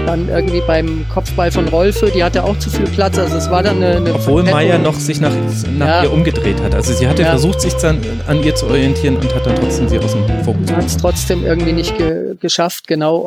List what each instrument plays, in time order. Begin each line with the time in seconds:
0.07 tonewheel organ C2, ride
0.37 tonewheel organ G4
0.47 tonewheel organ A#1 C5, hi-hat pedal, ride
0.74 ride
0.87 tonewheel organ A1, ride
1.27 tonewheel organ C2, hi-hat pedal, ride
1.54 hollow-body jazz guitar A#3 D4 E4 A4, ride
1.67 tonewheel organ A#1, ride
1.96 tonewheel organ A#4
2.06 tonewheel organ A1 C5, hi-hat pedal, ride
2.21 snare
2.34 snare, ride
2.46 tonewheel organ D2, ride
2.73 hollow-body jazz guitar A#3 D4 E4 A4
2.86 tonewheel organ F2, hi-hat pedal, ride
3.13 hollow-body jazz guitar E3 D4 G4 A#4, tonewheel organ F5, ride
3.26 tonewheel organ E2, ride
3.31 tonewheel organ E5
3.56 tonewheel organ G4
3.66 tonewheel organ G2, hollow-body jazz guitar E3 D4 G4 A#4, snare, hi-hat pedal, ride
3.71 tonewheel organ A#4
3.93 tonewheel organ D5, kick, ride
4.05 tonewheel organ A2, snare, ride
4.10 tonewheel organ C#5
4.33 kick
4.45 tonewheel organ A#2, hi-hat pedal, ride
4.72 hollow-body jazz guitar D3 C4 F4 A4, ride
4.85 tonewheel organ D3, ride
5.24 tonewheel organ A2, hollow-body jazz guitar D3 C4 F4 A4, hi-hat pedal, ride
5.52 ride
5.65 tonewheel organ F2, ride
5.94 tonewheel organ C5
6.04 tonewheel organ D2, hi-hat pedal, ride
6.31 tonewheel organ A#4, ride
6.43 tonewheel organ C2, hollow-body jazz guitar E3 A#3 D4, ride
6.71 kick
6.83 tonewheel organ E2 C5, hi-hat pedal, ride
7.10 hollow-body jazz guitar E3 A#3 D4, ride
7.22 tonewheel organ D2 A#4, ride
7.51 tonewheel organ C5
7.62 tonewheel organ C2, snare, hi-hat pedal, ride
7.89 kick, ride
8.02 tonewheel organ F1, ride
8.30 tonewheel organ C5
8.42 tonewheel organ A1, hi-hat pedal, ride
8.69 tonewheel organ A#4, snare, ride
8.81 tonewheel organ E2, ride
9.21 tonewheel organ C2 C5, hi-hat pedal, ride
9.49 hollow-body jazz guitar D3 F3 C4 E4, ride
9.61 tonewheel organ D2 A#4, snare, ride
9.88 tonewheel organ C5, kick
10.01 tonewheel organ A2, snare, hi-hat pedal, ride
10.28 hollow-body jazz guitar F3 B3 E4, kick, ride
10.41 tonewheel organ G2, mid tom
10.55 mid tom
10.67 hollow-body jazz guitar F3 B3 E4, mid tom
10.80 tonewheel organ E2, snare, hi-hat pedal
11.07 kick, crash
11.19 tonewheel organ C2
11.59 tonewheel organ A#1, hollow-body jazz guitar F3 F4, hi-hat pedal, ride
11.86 tonewheel organ A#1, hollow-body jazz guitar A3 A4, ride
11.99 tonewheel organ A1, hollow-body jazz guitar G3 G4, ride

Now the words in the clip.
Dann irgendwie beim Kopfball von Rolfe, die hatte auch zu viel Platz. Also es war dann eine, eine Obwohl Meier noch sich nach, nach ja. ihr umgedreht hat. Also sie hatte ja. versucht, sich dann an ihr zu orientieren und hat dann trotzdem sie aus dem Fokus Hat es trotzdem irgendwie nicht ge geschafft, genau.